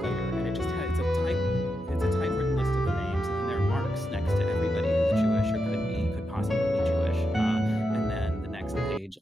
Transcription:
<<
  \new Staff \with { instrumentName = "Alto saxophone" } { \time 4/4 \key b \dorian \tempo 4 = 107 fis'8 e'8 fis'8. b'4. r16 a'8~ | a'8 g'8 f'8 g'4 bes'16 d''8. b'8~ | b'8 cis''8 e''8. d''4 r8. cis''8~ | cis''8 d''8 fis''8~ fis''32 fis''32 e''4 r8. gis'8 | }
  \new Staff \with { instrumentName = "Tine electric piano" } { \time 4/4 \key b \dorian <cis fis b e' a'>4~ <cis fis b e' a'>16 r8. <cis fis b e' gis'>4~ <cis fis b e' gis'>16 <cis fis b e' a'>16 <cis fis b e' gis'>8 | <d g c' f' a'>4.~ <d g c' f' a'>16 r16 <d g c' f' c''>4~ <d g c' f' c''>16 <d g c' f' bes'>16 <d g c' f' a'>8 | <cis fis b e' a'>4.~ <cis fis b e' a'>16 r16 <cis fis b e' b'>4~ <cis fis b e' b'>16 <cis fis b e' a'>16 <cis fis b e' a'>8 | <cis fis b e' a'>4.~ <cis fis b e' a'>16 r16 <cis fis b e' gis'>4~ <cis fis b e' gis'>16 <cis fis b e' gis'>16 <cis fis b e' a'>8 | }
  \new Staff \with { instrumentName = "Upright bass" } { \clef bass \time 4/4 \key b \dorian b,,4 e,8 e,8. fis,16 b,,16 r8 dis,16 fis,16 r16 | c,4 f,8 f,8. g,16 c,16 r8 e,16 g,16 r16 | e,4 a,8 a,8. b,,16 e,16 r8 gis,16 b,,16 r16 | e,4 a,8 a,8. b,,16 e,16 r8 cis,16 b,,16 r16 | }
>>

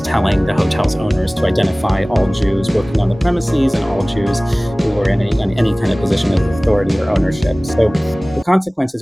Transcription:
<<
  \new Staff \with { instrumentName = "Tine electric piano" } { \time 4/4 \key ees \minor \tempo 4 = 114 << { r1 | r1 | r2. <f' des''>16 <aes' f''>16 ees''16 <f' des''>16~ | <f' des''>16 r2. r8. | } \\ { <ees bes ees' ges' des''>4. r4 <bes ees' ges' des''>4 r8 | <bes, bes f' aes' des''>4. r4 <bes f' aes' des''>4 r8 | <bes, bes f' aes' des''>4. r4 <bes f' aes' des''>4 r8 | <ees bes ees' ges' des''>4. r4 <bes ees' ges' des''>4 r8 | } >> }
  \new Staff \with { instrumentName = "Analog synth pad" } { \time 4/4 \key ees \minor <ees des' ges'>1 | <aes bes des'>1~ | <aes bes des'>1 | <ees ges'>1 | }
  \new Staff \with { instrumentName = "FM bass" } { \clef bass \time 4/4 \key ees \minor ees,4 ees,8 ees8 ees,8 ees,8 ees,8 aes,,8 | bes,,4 bes,,8 bes,8 bes,,8 bes,,8 bes,,8 aes,,8 | bes,,4 bes,,8 bes,8 bes,,8 bes,,8 bes,,8 des,8 | ees,4 ees,8 ees8 ees,8 ees,8 ees,8 des,8 | }
  \new DrumStaff \with { instrumentName = "Drums" } \drummode { \time 4/4 hh8 <hh bd>8 <hh sn>8 <hh bd>8 <hh bd>8 hh8 <hh sn>8 <hh bd>8 | <hh bd>8 <hh bd>8 <hh sn>8 <hh bd>8 <hh bd>8 hh8 <hh sn>8 hh8 | hh8 <hh bd>8 <hh sn>8 <hh bd>8 <hh bd>8 hh8 sn8 sn16 sn16 | <hh bd>8 <hh bd>8 <hh sn>8 <hh bd>8 <hh bd>8 hh8 <hh sn>8 hho8 | }
>>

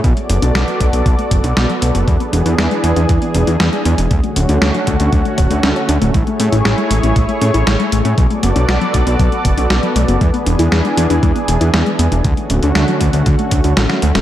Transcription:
<<
  \new Staff \with { instrumentName = "Analog synth pad" } { \time 4/4 \key b \dorian \tempo 4 = 118 <b fis' a' d''>1 | <e d' gis'>1 | <d a cis' fis'>1 | <e' gis' cis''>1 |
<b fis' a' d''>1 | <e d' gis'>1 | <d a cis' fis'>1 | }
  \new Staff \with { instrumentName = "Synth arpeggio sound" } { \time 4/4 \key b \dorian fis16 a16 b16 d'16 fis'16 fis16 a16 b16 fis16 a16 b16 d'16 fis'16 fis16 a16 b16 | gis16 b16 d'16 e'16 gis'16 gis16 b16 d'16 gis16 b16 d'16 e'16 gis'16 gis16 b16 d'16 | fis16 a16 cis'16 d'16 fis'16 fis16 a16 cis'16 fis16 a16 cis''16 a16 cis'16 cis''16 d'16 a16 | gis16 a16 cis'16 e'16 gis'16 gis16 a16 cis'16 gis16 a16 cis'16 e'16 gis'16 gis16 a16 cis'16 |
fis16 a16 b16 d'16 fis'16 fis16 a16 b16 fis16 a16 b16 d'16 fis'16 fis16 a16 b16 | gis16 b16 d'16 e'16 gis'16 gis16 b16 d'16 gis16 b16 d'16 e'16 gis'16 gis16 b16 d'16 | fis16 a16 cis'16 d'16 fis'16 fis16 a16 cis'16 fis16 a16 cis'16 d'16 fis'16 fis16 a16 cis'16 | }
  \new Staff \with { instrumentName = "Analog synth bass" } { \clef bass \time 4/4 \key b \dorian b,,16 r16 fis,,16 b,,16 b,,16 r16 b,,16 b,,16 b,,16 r16 fis,,16 b,,16 b,,16 r16 b,,16 fis,,16 | e,16 r16 e,,16 e,16 e,16 r16 e,16 e,16 e,16 r16 e,,16 e,16 e,16 r16 e,16 e,,16 | d,16 r16 d,,16 d,16 d,16 r16 d,16 d,16 d,16 r16 d,,16 d,16 d,16 r16 d,16 d,,16 | a,,16 r16 a,16 a,,16 a,,16 r16 a,,16 a,,16 a,,16 r16 a,16 a,,16 a,,16 r16 a,,16 a,16 |
b,,16 r16 fis,,16 b,,16 b,,16 r16 b,,16 b,,16 b,,16 r16 fis,,16 b,,16 b,,16 r16 b,,16 fis,,16 | e,16 r16 e,,16 e,16 e,16 r16 e,16 e,16 e,16 r16 e,,16 e,16 e,16 r16 e,16 e,,16 | d,16 r16 d,,16 d,16 d,16 r16 d,16 d,16 d,16 r16 d,16 d,16 a,,16 r16 d,16 d,,16 | }
  \new DrumStaff \with { instrumentName = "Drums" } \drummode { \time 4/4 <hh bd>16 hh16 hh16 hh16 <hh sn>16 hh16 <hh bd>16 hh16 <hh bd>16 hh16 <hh bd>16 hh16 <hh sn>16 hh16 hh16 hh16 | <hh bd>16 hh16 hh16 hh16 <hh sn>16 hh16 hh16 hh16 <hh bd>16 hh16 hh16 hh16 <hh sn>16 hh16 hh16 hh16 | <hh bd>16 hh16 hh16 hh16 <hh sn>16 hh16 <hh bd>16 hh16 <hh bd>16 hh16 <hh bd>16 hh16 <hh sn>16 hh16 hh16 hh16 | <hh bd>16 hh16 hh16 hh16 <hh sn>16 hh16 hh16 hh16 <hh bd>16 hh16 hh16 hh16 <hh sn>16 hh16 hh16 hh16 |
<hh bd>16 hh16 hh16 hh16 <hh sn>16 hh16 <hh bd>16 hh16 <hh bd>16 hh16 <hh bd>16 hh16 <hh sn>16 hh16 hh16 hh16 | <hh bd>16 hh16 hh16 hh16 <hh sn>16 hh16 hh16 hh16 <hh bd>16 hh16 hh16 hh16 <hh sn>16 hh16 hh16 hh16 | <hh bd>16 hh16 hh16 hh16 <hh sn>16 hh16 <hh bd>16 hh16 <hh bd>16 hh16 <hh bd>16 hh16 <hh sn>16 <hh sn>16 hh16 <hh sn>16 | }
>>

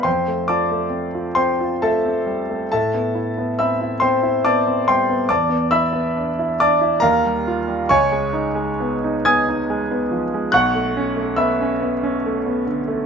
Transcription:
<<
  \new Staff \with { instrumentName = "Grand piano" } { \time 3/4 \key f \lydian \tempo 4 = 69 <c'' g'' c'''>8 <d'' a'' d'''>4 <c'' g'' c'''>8 <a' e'' a''>4 | <a' e'' a''>4 <e'' b'' e'''>8 <c'' g'' c'''>8 <d'' a'' d'''>8 <c'' g'' c'''>8 | <d'' a'' d'''>8 <e'' b'' e'''>4 <d'' a'' d'''>8 <bes' f'' bes''>4 | \key cis \phrygian <cis'' gis'' cis'''>4. <gis'' dis''' gis'''>4. |
<fis'' cis''' fis'''>4 <e'' b'' e'''>4. r8 | }
  \new Staff \with { instrumentName = "Grand piano" } { \time 3/4 \key f \lydian f,16 a16 f'16 a16 c'16 f'16 c'16 f'16 a16 c'16 g16 a16 | a,16 b16 e'16 b16 c'16 e'16 c'16 e'16 b16 c'16 g16 b16 | e,16 b16 e'16 b16 d'16 e'16 d'16 e'16 ees,16 g16 f'16 g16 | \key cis \phrygian cis,16 gis16 dis'16 gis16 b16 dis'16 b16 dis'16 gis16 b16 eis16 gis16 |
b,,16 a16 cis'16 a16 b16 cis'16 b16 cis'16 a16 b16 d16 a16 | }
>>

